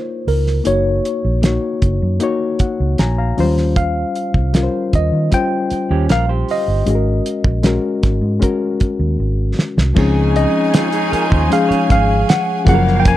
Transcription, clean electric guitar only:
5.91 C#4 G4
6.10 F4 A#4
6.29 G4 C5
10.74 C4 F4
10.93 D#4 G#4
11.12 F4 A#4
11.30 F4 C5
11.69 G#4 C#5

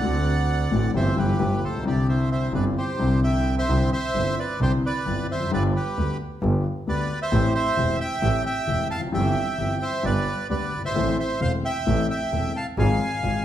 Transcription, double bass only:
0.03 D2
0.72 A1
0.95 G1
1.17 G1
1.39 G1
1.62 A#1
1.85 C2
2.53 G1
2.99 C2
3.69 C2
4.15 G1
4.60 C2
5.06 G1
5.29 F1
5.52 G1
5.97 D2
6.42 G1
6.88 D2
7.32 A1
7.78 E1
8.22 A1
8.68 E1
8.90 F1
9.13 G1
9.59 G1
10.05 G1
10.50 D2
10.73 G1
10.96 A1
11.42 E1
11.87 A1
12.33 E1
12.78 G#1
13.23 G#1

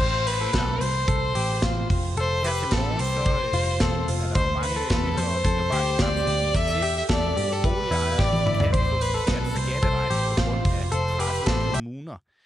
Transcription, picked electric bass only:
0.00 A1
0.54 B1
0.81 C2
1.08 C2
1.35 A1
1.63 A1
1.90 F1
2.17 F1
2.72 A1
2.99 C2
3.53 F1
3.81 E1
4.08 F1
4.35 D2
4.90 E2
5.17 F2
5.44 F2
5.72 D2
6.00 D2
6.27 D2
6.55 E2
7.09 E2
7.37 G2
7.91 E2
8.19 A1
8.46 G1
8.73 A1
9.28 B1
9.56 C2
9.83 C2
10.11 A1
10.38 A1
10.65 F1
10.92 F1
11.47 A1
11.73 C2

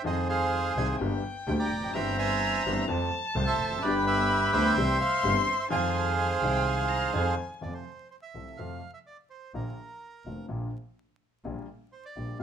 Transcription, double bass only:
0.04 F2
0.76 C2
0.99 G1
1.47 D2
1.71 F1
1.94 G1
2.65 G1
2.89 F2
3.35 C2
3.59 F1
3.82 G1
4.53 D2
4.76 C2
5.24 G1
5.71 F2
6.42 C2
7.13 F2
7.62 F2
8.35 C2
8.58 F2
9.54 A#1
10.25 F1
10.49 A#1
11.45 A#1
12.16 A#1

